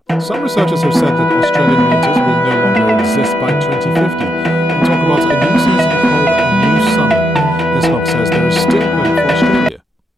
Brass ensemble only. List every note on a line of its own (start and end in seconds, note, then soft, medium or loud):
0.09 3.94 G3 medium
0.09 3.94 B3 medium
0.09 3.94 E4 medium
0.09 3.94 B4 medium
3.96 7.81 G3 medium
3.96 7.81 B3 medium
3.96 7.81 E4 medium
3.96 7.81 B4 medium
7.84 9.69 G3 medium
7.84 9.69 B3 medium
7.84 9.69 E4 medium
7.84 9.69 B4 medium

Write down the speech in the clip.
Some researchers have said that Australian winters will no longer exist by 2050 and talk about a new season called New Summer. Hiscock says there is still hope for Australia.